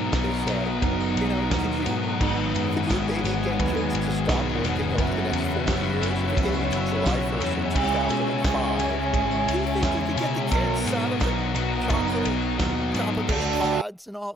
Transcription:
Already playing: distorted electric guitar B2 F#3 B3, clean electric guitar B2 D#3 F#3 B3 D#4 A#4, string machine F#5 A#5 D#6
0.11 picked electric bass B1, distorted electric guitar B2 F#3 B3, clean electric guitar F#3 B3 D#4 A#4, kick, snare, ride, tambourine
0.30 tambourine
0.46 picked electric bass B1, distorted electric guitar F#3 B3, clean electric guitar F#3 B3 D#4 A#4, ride, tambourine
0.65 tambourine
0.81 picked electric bass F#1, clean electric guitar B2 D#3 F#3 B3 D#4 A#4, kick, ride, tambourine
1.00 tambourine
1.16 picked electric bass B1, ride, tambourine
1.34 tambourine
1.50 picked electric bass D#2, distorted electric guitar B2 F#3 B3, clean electric guitar F#3 B3 D#4 A#4, kick, snare, ride, tambourine
1.70 tambourine
1.86 picked electric bass G#2, distorted electric guitar F#3 B3, ride, tambourine
2.03 tambourine
2.19 picked electric bass G#1, clean electric guitar G#2 D#3 F#3 B3 D#4 B4, distorted electric guitar G#2 D#3 G#3, string machine G#5, kick, tambourine, crash
2.55 picked electric bass F#2, ride, tambourine
2.73 tambourine
2.89 picked electric bass G#1, distorted electric guitar G#2 D#3 G#3, clean electric guitar F#3 B3 D#4 B4, kick, snare, ride, tambourine
3.24 picked electric bass G#1, distorted electric guitar D#3 G#3, clean electric guitar F#3 B3 D#4 B4, ride, tambourine
3.58 picked electric bass D#2, clean electric guitar G#2 D#3 F#3 B3 D#4 B4, kick, ride
3.77 tambourine
3.94 picked electric bass G#1, ride, tambourine
4.12 tambourine
4.28 picked electric bass B1, distorted electric guitar G#2 D#3 G#3, clean electric guitar F#3 B3 D#4 B4, kick, snare, ride, tambourine
4.62 picked electric bass E1, distorted electric guitar D#3 G#3, snare, ride, tambourine
4.97 picked electric bass F#1, distorted electric guitar F#2 C#3 F#3, clean electric guitar F#3 B3 C#4 E4, string machine C#5 B5 E6, kick, ride, tambourine
5.32 picked electric bass E2, ride
5.50 tambourine
5.66 picked electric bass F#1, distorted electric guitar F#2 C#3 F#3, clean electric guitar F#3 B3 C#4 E4, kick, snare, ride, tambourine
6.00 picked electric bass F#1, distorted electric guitar C#3 F#3, clean electric guitar B3 C#4 E4, ride, tambourine
6.36 picked electric bass C#2, clean electric guitar F#3 B3 C#4 E4, kick, ride
6.54 tambourine
6.70 picked electric bass F#1, ride, tambourine
6.89 tambourine
7.04 picked electric bass B1, distorted electric guitar F#2 C#3 F#3, clean electric guitar F#3 B3 C#4 E4, kick, snare, ride, tambourine
7.24 tambourine
7.40 picked electric bass E2, distorted electric guitar C#3 F#3, snare, ride, tambourine
7.74 picked electric bass C#2, clean electric guitar C#3 G#3 C#4 E4 G#4, distorted electric guitar C#3 G#3 C#4, string machine E5 G#5, kick, tambourine, crash
8.09 picked electric bass B2, ride, tambourine
8.28 tambourine
8.43 picked electric bass C#2, distorted electric guitar C#3 G#3 C#4, clean electric guitar G#3 C#4 E4 G#4, kick, snare, ride, tambourine
8.77 picked electric bass C#2, distorted electric guitar G#3 C#4, clean electric guitar C#4 E4 G#4, ride, tambourine
9.12 picked electric bass G#1, clean electric guitar C#3 G#3 C#4 E4 G#4, kick, ride
9.31 tambourine
9.47 picked electric bass C#2, ride, tambourine
9.66 tambourine
9.81 picked electric bass E2, distorted electric guitar C#3 G#3 C#4, clean electric guitar G#3 C#4 E4 G#4, kick, snare, ride, tambourine
10.00 tambourine
10.15 picked electric bass B2, distorted electric guitar G#3 C#4, ride, tambourine
10.50 picked electric bass B1, distorted electric guitar B2 F#3 B3, clean electric guitar B2 D#3 F#3 B3 D#4 A#4, string machine F#5 A#5 D#6, kick, ride, tambourine
10.70 tambourine
10.86 picked electric bass G#2, ride, tambourine
11.03 tambourine
11.19 picked electric bass B1, distorted electric guitar B2 F#3 B3, clean electric guitar F#3 B3 D#4 A#4, kick, snare, ride, tambourine
11.38 tambourine
11.54 picked electric bass B1, distorted electric guitar F#3 B3, clean electric guitar F#3 B3 D#4 A#4, ride, tambourine
11.73 tambourine
11.89 picked electric bass F#1, clean electric guitar B2 D#3 F#3 B3 D#4 A#4, kick, ride, tambourine
12.08 tambourine
12.25 picked electric bass B1, ride, tambourine
12.42 tambourine
12.58 picked electric bass D#2, distorted electric guitar B2 F#3 B3, clean electric guitar F#3 B3 D#4 A#4, kick, snare, ride, tambourine
12.77 tambourine
12.94 picked electric bass G#2, distorted electric guitar F#3 B3, snare, ride, tambourine
13.12 tambourine
13.27 picked electric bass D2, clean electric guitar D3 D4 F#4 A4, distorted electric guitar D3 A3 D4, string machine A4 D5 F#5 D6, kick, crash, tambourine
13.62 picked electric bass D2, closed hi-hat, tambourine

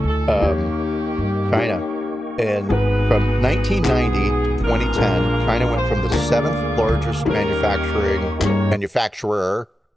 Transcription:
Already playing: upright piano A2 A3 E4 G#4 C#5 D#5 G#5, tonewheel organ A3 E4 G#5 C#6
0.04 upright bass D2, saxophone section A4
0.40 upright bass D#2, upright piano D#3 A#3 D#4 G4 C#5, saxophone section A#3 C#4, tonewheel organ A#4 D#5 G5 C#6
0.46 saxophone section G4
1.18 upright bass G2
1.55 upright piano A#3 D#4 G4 C#5
2.69 upright bass G#1, upright piano G#2 G#3 B3 D#4 F#4 A#4, tonewheel organ B3 G#5 D#6, saxophone section B4
2.73 saxophone section D#4 F#4
2.80 upright piano B4
3.48 saxophone section B4
3.83 upright bass B1, upright piano G#3 B3 D#4 F#4 G#4, clap
3.88 saxophone section B3 D#4 G#4
4.61 upright bass A1
4.65 saxophone section D4 F4 A#4
4.96 upright bass A#1, upright piano A#2 G#3 A#3 D4 F4 A#4, tonewheel organ A#4 F5 D6
5.78 saxophone section C5
6.10 upright bass D2, upright piano G#3 A#3 D4 F4 A#4, clap
6.14 saxophone section F4 G#4 D5
6.88 upright bass D2
7.25 upright bass D#2, upright piano D#3 G3 A#3 C#4 D#4 A4, tonewheel organ D#5 G5 C#6
7.30 saxophone section C#4 G4 A#4
7.35 upright piano A#4
8.06 saxophone section A#4
8.39 upright bass G2, upright piano G3 A#3 C#4 D#4 G#4, clap
8.44 saxophone section G4 A#4 C#5
8.49 upright piano A#4

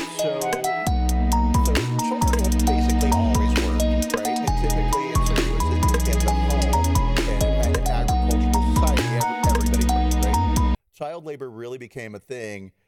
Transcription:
Already playing: string section E3 D#4 G#4, synth bell B5
0.19 synth bell D#5, closed hi-hat
0.41 flute F#5, closed hi-hat
0.53 cross-stick, closed hi-hat
0.64 flute E5, synth bell F#5, closed hi-hat
0.86 808-style bass B1, string section A#3 B3 D#4, synth bell F#5, closed hi-hat
1.09 closed hi-hat
1.32 synth bell A#5, closed hi-hat
1.54 808-style bass B1, synth bell B5, closed hi-hat
1.65 closed hi-hat
1.76 808-style bass B2, snare, clap, closed hi-hat
1.99 synth bell A#5, closed hi-hat
2.21 808-style bass B1, synth bell A#5, closed hi-hat
2.28 closed hi-hat
2.33 cross-stick, closed hi-hat
2.39 closed hi-hat
2.44 closed hi-hat
2.52 closed hi-hat
2.59 closed hi-hat
2.67 synth bell F#5, closed hi-hat
2.90 closed hi-hat
3.01 closed hi-hat
3.12 808-style bass F#2, synth bell A#5, closed hi-hat
3.23 808-style bass B1
3.35 808-style bass B1, synth bell B5, closed hi-hat
3.57 snare, clap, closed hi-hat
3.80 synth bell D#5, closed hi-hat
4.02 closed hi-hat
4.10 cross-stick, closed hi-hat
4.17 closed hi-hat
4.25 synth bell F#5, closed hi-hat
4.36 closed hi-hat
4.47 808-style bass E1, string section E3 G#4, synth bell G#5, closed hi-hat
4.70 closed hi-hat
4.93 synth bell B5, closed hi-hat
5.15 808-style bass E1, synth bell C#6, closed hi-hat
5.26 closed hi-hat
5.37 snare, clap, closed hi-hat
5.60 808-style bass E2, synth bell B5, closed hi-hat
5.83 808-style bass B1, synth bell B5, closed hi-hat
5.88 closed hi-hat
5.94 cross-stick, closed hi-hat
6.00 closed hi-hat
6.05 closed hi-hat
6.13 closed hi-hat
6.20 closed hi-hat
6.28 string section C#4, synth bell G#5, closed hi-hat
6.50 closed hi-hat, open hi-hat
6.62 closed hi-hat
6.73 808-style bass E2, synth bell A#5, closed hi-hat
6.84 closed hi-hat
6.95 808-style bass E1, synth bell B5, closed hi-hat
7.18 cross-stick, snare, clap, closed hi-hat
7.41 808-style bass G#1, synth bell D#5, closed hi-hat
7.63 808-style bass E2, closed hi-hat
7.75 808-style bass E1, cross-stick, closed hi-hat
7.86 synth bell F#5, closed hi-hat
8.08 808-style bass B1, string section A#3 B3 D#4, synth bell F#5, closed hi-hat
8.31 closed hi-hat
8.54 synth bell A#5, closed hi-hat
8.76 808-style bass B1, synth bell B5, closed hi-hat
8.87 closed hi-hat
8.98 808-style bass B2, flute G#5, snare, clap, closed hi-hat
9.20 flute F#5, synth bell A#5, closed hi-hat
9.43 808-style bass B1, synth bell A#5, closed hi-hat
9.49 closed hi-hat
9.55 cross-stick, closed hi-hat
9.61 closed hi-hat
9.66 closed hi-hat
9.74 closed hi-hat
9.81 closed hi-hat
9.89 synth bell F#5, closed hi-hat
10.11 closed hi-hat
10.23 closed hi-hat
10.34 808-style bass F#2, synth bell A#5, closed hi-hat
10.45 808-style bass B1
10.56 808-style bass B1, synth bell B5, closed hi-hat

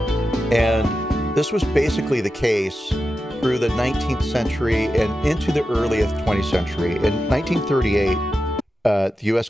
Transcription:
Already playing: steel-string acoustic guitar E3 E4 A4 C#5, synth keys B3 C#4 E4 G4 A4, clean electric guitar B4
0.07 upright bass A1, synth keys B3 C#4 E4 A4, clean electric guitar A4, ride, tambourine
0.33 upright bass A1, steel-string acoustic guitar A3 B3 E4 A4 C#5, synth keys B3 C#4 E4 G4, snare, ride, tambourine
0.58 upright bass C#2, synth keys B3 C#4 E4 A4, clean electric guitar E4 G4, kick, open hi-hat, ride, tambourine
0.84 upright bass D2, steel-string acoustic guitar E3 A3 D4 F#4, synth keys D4 E4 F#4 A4, clean electric guitar F#4, kick, snare, crash
1.10 upright bass D2, steel-string acoustic guitar E3 A3 D4 F#4, synth keys D4 E4 F#4 A4, kick, snare
1.61 upright bass D2, steel-string acoustic guitar E3 A3 D4 F#4, synth keys D4 E4 F#4 A4, kick, snare
1.87 upright bass D2, steel-string acoustic guitar A3 D4 F#4, synth keys D4 E4 F#4 A4, kick, snare, crash
2.91 upright bass D2, steel-string acoustic guitar D3 E3 A3 D4 F#4, synth keys D4 E4 F#4, clean electric guitar A4, kick, closed hi-hat
3.17 synth keys D4 E4 F#4, closed hi-hat
3.30 upright bass D2, steel-string acoustic guitar A3 D4 F#4, clean electric guitar B4
3.43 synth keys D4 E4 F#4, clean electric guitar A4, snare, closed hi-hat
3.68 upright bass D2, synth keys D4 E4 A4, clean electric guitar F#4, kick, closed hi-hat
3.82 steel-string acoustic guitar A3 D4 F#4
3.94 upright bass D2, synth keys D4 E4 F#4, clean electric guitar F#4, kick, closed hi-hat
4.19 upright bass D2, steel-string acoustic guitar E3 A3 D4, synth keys D4 E4 A4, clean electric guitar A4, kick, closed hi-hat
4.23 steel-string acoustic guitar F#4
4.45 upright bass D2, steel-string acoustic guitar E3 A3 D4 F#4, synth keys D4 E4 A4, snare, closed hi-hat
4.71 upright bass C#2, steel-string acoustic guitar E3 A3 D4 F#4, synth keys D4 E4 A4, clean electric guitar E4, kick, closed hi-hat
4.96 upright bass D2, steel-string acoustic guitar D3 E3 A3 D4 F#4, synth keys D4 E4 F#4, clean electric guitar F#4, kick, closed hi-hat
5.22 synth keys D4 E4 F#4, kick, closed hi-hat
5.36 upright bass D2, steel-string acoustic guitar A3 D4 F#4, clean electric guitar G4
5.48 synth keys D4 E4 A4, clean electric guitar F#4, snare, closed hi-hat
5.74 upright bass D2, synth keys D4 E4 F#4, clean electric guitar E4, kick, closed hi-hat
5.86 steel-string acoustic guitar A3 D4 F#4
6.00 upright bass D2, synth keys D4 E4 A4, clean electric guitar E4, kick, closed hi-hat
6.25 upright bass D2, steel-string acoustic guitar E3 A3 D4 F#4, synth keys D4 E4 F#4, clean electric guitar F#4, kick, closed hi-hat
6.51 upright bass D2, steel-string acoustic guitar E3 A3 D4 F#4, synth keys D4 E4 F#4, clean electric guitar G4, snare, closed hi-hat
6.77 upright bass C#2, steel-string acoustic guitar E3 A3 D4 F#4, synth keys D4 E4 A4, clean electric guitar A4, closed hi-hat
7.03 upright bass D2, steel-string acoustic guitar D3 E3 A3 D4 F#4, clean electric guitar D4 A4, synth keys D4 E4 F#4, kick, crash
7.29 synth keys D4 E4 A4, clean electric guitar E4, kick, closed hi-hat
7.42 upright bass D2, steel-string acoustic guitar A3 D4 F#4, clean electric guitar B4
7.54 synth keys D4 E4 F#4, clean electric guitar F#4 A4, snare, closed hi-hat
7.81 upright bass D2, steel-string acoustic guitar D3 E3 A3 D4 F#4, synth keys D4 E4 F#4, clean electric guitar F#4, kick, closed hi-hat
8.06 upright bass D2, steel-string acoustic guitar E3 A3 D4 F#4, synth keys D4 E4 F#4, clean electric guitar F#4, closed hi-hat
8.33 upright bass D2, synth keys D4 E4 F#4, clean electric guitar A4, kick, closed hi-hat
8.45 steel-string acoustic guitar D3 E3 A3 D4 F#4

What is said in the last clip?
and this was basically the case through the 19th century and into the early 20th century. In 1938, uh, the U.S.